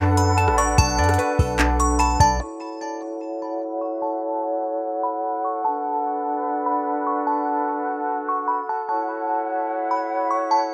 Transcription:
0.00 0.49 F#2 loud
0.00 1.19 D4 medium
0.00 2.37 D4 medium
0.00 2.37 F#4 medium
0.00 0.99 A4 medium
0.00 2.37 A4 medium
0.00 0.78 B4 medium
0.00 2.37 B4 medium
0.00 0.57 D5 medium
0.00 2.37 F#5 medium
0.00 0.13 A5 loud
0.00 0.36 A5 loud
0.17 0.56 B5 medium
0.17 closed hi-hat medium
0.38 0.77 A5 loud
0.38 closed hi-hat medium
0.48 0.77 A1 loud
0.48 cross-stick loud
0.58 0.98 D5 medium
0.58 0.77 C#6 medium
0.58 closed hi-hat medium
0.78 1.00 B1 loud
0.78 1.98 A5 loud
0.78 1.76 A5 loud
0.78 kick loud
0.78 closed hi-hat medium
0.98 1.18 F#2 loud
0.98 2.19 D5 medium
0.98 closed hi-hat soft
1.04 closed hi-hat medium
1.09 cross-stick medium
1.09 closed hi-hat medium
1.14 closed hi-hat medium
1.18 2.40 B4 medium
1.18 closed hi-hat medium
1.39 2.17 B1 loud
1.39 2.41 A4 medium
1.39 kick medium
1.39 open hi-hat soft
1.59 2.40 D4 medium
1.59 clap loud
1.59 closed hi-hat medium
1.80 1.99 C#6 medium
1.80 closed hi-hat medium
1.99 2.40 A5 medium
1.99 2.19 B5 medium
1.99 closed hi-hat medium
2.20 2.40 B1 loud
2.20 2.40 D5 medium
2.20 2.39 A5 medium
2.20 kick loud
2.20 closed hi-hat medium
2.40 5.61 E4 medium
2.40 5.61 F#4 medium
2.40 10.74 A4 medium
2.40 5.61 C#5 medium
2.40 8.63 F#5 medium
2.40 3.38 A5 medium
3.42 3.80 B5 medium
3.81 4.01 C#6 medium
4.02 5.00 A5 medium
5.03 5.42 B5 medium
5.45 5.64 C#6 medium
5.64 8.60 D4 medium
5.64 10.74 F#4 medium
5.64 8.59 B4 medium
5.64 6.62 A5 loud
6.66 7.04 B5 medium
7.07 7.26 C#6 medium
7.27 8.24 A5 loud
8.29 8.48 C#6 medium
8.48 8.67 B5 medium
8.69 8.88 A5 medium
8.89 10.74 E4 medium
8.89 10.74 C#5 medium
8.89 10.74 F#5 medium
8.89 9.86 A5 medium
9.91 10.29 B5 medium
10.31 10.50 C#6 medium
10.51 10.74 A5 medium

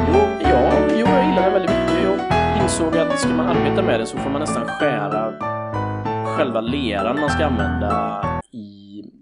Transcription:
0.00 0.14 E1 medium
0.00 0.15 E2 loud
0.00 0.12 A4 medium
0.00 0.12 E5 loud
0.00 0.14 A5 loud
0.13 0.31 G3 soft
0.13 0.31 A3 soft
0.13 0.31 C#4 medium
0.13 0.43 G4 medium
0.13 0.42 E5 medium
0.13 0.44 G5 loud
0.44 0.70 D2 medium
0.44 0.70 D3 loud
0.44 0.68 F#4 loud
0.44 0.69 F#5 loud
0.70 0.75 D4 medium
0.70 1.05 A4 medium
0.70 1.06 D5 loud
0.76 0.93 F#3 medium
0.76 0.93 A3 soft
0.76 0.93 D4 medium
1.05 1.32 F#1 loud
1.05 1.32 F#2 loud
1.05 1.36 A#4 loud
1.05 1.35 F#5 loud
1.05 1.37 A#5 loud
1.37 1.55 F#3 soft
1.37 1.55 A#3 medium
1.37 1.55 E4 medium
1.37 1.67 F#4 medium
1.37 1.67 C#5 medium
1.37 1.68 F#5 loud
1.67 1.94 B1 medium
1.67 1.94 B2 loud
1.67 1.87 E4 loud
1.67 1.86 E5 loud
1.88 2.17 E4 medium
1.88 2.17 B4 medium
1.88 2.19 E5 loud
2.00 2.17 F#3 soft
2.00 2.17 B3 medium
2.00 2.17 D4 medium
2.19 2.30 F#4 medium
2.19 2.30 F#5 loud
2.30 2.55 E1 loud
2.30 2.55 E2 medium
2.30 2.60 G#4 loud
2.30 2.58 E5 loud
2.30 2.62 G#5 loud
2.59 2.85 B0 medium
2.59 2.85 B1 medium
2.59 2.90 E4 medium
2.59 2.90 B4 medium
2.59 2.92 E5 loud
2.92 3.09 E3 medium
2.92 3.09 B3 medium
2.92 3.11 D4 medium
2.92 3.12 D5 loud
3.10 3.22 C#4 medium
3.10 3.23 C#5 loud
3.22 3.48 E1 medium
3.22 3.48 E2 medium
3.22 3.48 B3 medium
3.22 3.49 B4 loud
3.47 3.53 G#4 medium
3.53 3.81 A1 medium
3.53 3.80 A2 loud
3.53 3.84 A3 medium
3.53 4.45 F#4 medium
3.53 4.48 A4 medium
3.85 4.02 F#3 soft
3.85 4.03 A3 soft
3.85 4.03 D4 soft
4.17 4.43 A1 medium
4.17 4.43 A2 medium
4.47 4.64 E3 soft
4.47 4.65 A3 soft
4.47 4.65 C#4 medium
4.47 4.67 D5 medium
4.47 4.68 D6 medium
4.68 4.79 G5 medium
4.68 4.79 G6 medium
4.80 5.06 D3 medium
4.80 5.09 F#5 medium
4.80 5.09 D6 medium
4.80 5.11 F#6 medium
5.11 5.28 F#3 soft
5.11 5.29 A3 soft
5.11 5.29 D4 soft
5.11 5.41 E5 medium
5.11 5.42 E6 medium
5.41 5.68 A2 medium
5.41 5.71 D5 medium
5.41 5.71 A5 medium
5.41 5.72 D6 medium
5.73 5.98 G#1 medium
5.73 5.98 G#2 medium
5.73 6.03 B4 medium
5.73 6.03 F#5 medium
5.73 6.04 B5 medium
6.05 6.31 A2 medium
6.05 6.23 A4 medium
6.05 6.24 A5 medium
6.25 6.36 C#5 medium
6.25 6.36 C#6 medium
6.36 6.53 G3 soft
6.36 6.53 A#3 soft
6.36 6.53 C#4 soft
6.36 6.84 E5 soft
6.36 6.84 C#6 soft
6.36 6.87 E6 medium
6.67 6.93 E2 medium
6.98 7.15 G3 soft
6.98 7.16 A#3 soft
6.98 7.16 C#4 soft
6.98 7.17 E5 medium
6.98 7.18 E6 medium
7.17 7.28 A5 medium
7.17 7.29 A6 medium
7.27 7.53 E1 medium
7.27 7.53 E2 medium
7.27 7.58 G5 medium
7.27 7.58 E6 medium
7.27 7.60 G6 loud
7.58 7.84 E1 medium
7.58 7.84 E2 medium
7.58 7.89 F#5 medium
7.58 7.91 F#6 medium
7.89 8.07 E3 soft
7.89 8.07 A3 soft
7.89 8.07 C#4 soft
7.89 8.20 E5 medium
7.89 8.21 C#6 medium
7.89 8.22 E6 loud
8.23 8.41 E1 medium
8.23 8.41 E2 medium
8.23 8.41 C#5 medium
8.23 8.41 A5 medium
8.23 8.41 C#6 medium

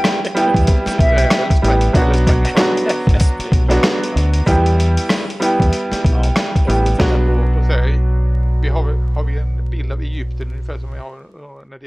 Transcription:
0.00 0.15 G3 medium
0.00 0.16 B3 medium
0.00 0.16 E4 medium
0.00 0.17 G4 loud
0.00 0.20 G5 medium
0.00 cross-stick medium
0.05 snare loud
0.05 closed hi-hat medium
0.25 closed hi-hat soft
0.35 1.53 G3 medium
0.35 1.54 B3 medium
0.35 1.54 E4 medium
0.35 1.54 G4 loud
0.35 closed hi-hat medium
0.54 0.65 E2 medium
0.54 kick medium
0.54 closed hi-hat medium
0.67 kick medium
0.67 closed hi-hat medium
0.86 muted fingered electric bass stroke soft
0.86 snare soft
0.86 closed hi-hat medium
0.99 1.24 B1 medium
0.99 1.46 E5 medium
0.99 kick loud
0.99 closed hi-hat medium
1.18 closed hi-hat medium
1.30 cross-stick medium
1.30 snare loud
1.30 closed hi-hat medium
1.50 kick loud
1.50 closed hi-hat medium
1.62 1.88 A1 medium
1.62 1.92 G3 medium
1.62 1.92 B3 medium
1.62 1.93 E4 medium
1.62 1.93 G4 medium
1.62 closed hi-hat medium
1.81 closed hi-hat medium
1.93 2.44 B1 loud
1.93 2.53 F#3 medium
1.93 2.53 B3 medium
1.93 2.54 D4 medium
1.93 2.54 F#4 loud
1.93 kick loud
1.93 closed hi-hat medium
2.14 closed hi-hat medium
2.27 kick loud
2.27 closed hi-hat medium
2.45 closed hi-hat medium
2.56 3.59 F#3 medium
2.56 3.60 B3 medium
2.56 3.60 D4 medium
2.56 3.61 F#4 loud
2.56 cross-stick medium
2.56 snare loud
2.56 closed hi-hat medium
2.77 closed hi-hat soft
2.89 closed hi-hat medium
3.07 3.18 A1 medium
3.07 kick medium
3.07 closed hi-hat medium
3.20 kick medium
3.20 closed hi-hat medium
3.39 muted fingered electric bass stroke soft
3.39 closed hi-hat medium
3.52 3.77 B1 medium
3.52 kick medium
3.52 closed hi-hat medium
3.68 4.41 F#3 medium
3.68 4.41 B3 medium
3.68 4.42 D4 medium
3.68 4.42 F#4 loud
3.68 snare soft
3.68 closed hi-hat medium
3.83 cross-stick medium
3.83 snare loud
3.83 closed hi-hat medium
4.03 closed hi-hat soft
4.16 4.40 D2 loud
4.16 closed hi-hat medium
4.33 closed hi-hat medium
4.46 4.96 E2 loud
4.46 5.21 G3 medium
4.46 5.21 B3 medium
4.46 5.21 E4 medium
4.46 5.22 G4 loud
4.46 kick loud
4.46 closed hi-hat medium
4.66 closed hi-hat medium
4.80 closed hi-hat medium
4.97 closed hi-hat medium
5.09 cross-stick medium
5.09 snare loud
5.09 closed hi-hat medium
5.30 closed hi-hat soft
5.40 6.58 G3 medium
5.40 6.59 B3 medium
5.40 6.59 E4 medium
5.40 6.60 G4 medium
5.40 closed hi-hat medium
5.60 5.70 E2 medium
5.60 kick medium
5.60 closed hi-hat medium
5.73 closed hi-hat medium
5.92 muted fingered electric bass stroke soft
5.92 snare soft
5.92 closed hi-hat medium
6.04 6.29 B1 medium
6.04 kick medium
6.04 closed hi-hat medium
6.23 closed hi-hat medium
6.36 cross-stick medium
6.36 snare loud
6.36 closed hi-hat medium
6.56 kick medium
6.56 closed hi-hat soft
6.67 6.93 A1 medium
6.67 6.97 G3 medium
6.67 6.97 B3 medium
6.67 6.98 E4 medium
6.67 6.98 G4 medium
6.67 closed hi-hat medium
6.86 closed hi-hat medium
6.99 10.98 B1 medium
6.99 10.98 F#3 medium
6.99 10.98 B3 medium
6.99 10.98 D4 medium
6.99 10.98 F#4 medium
6.99 kick loud
6.99 snare medium

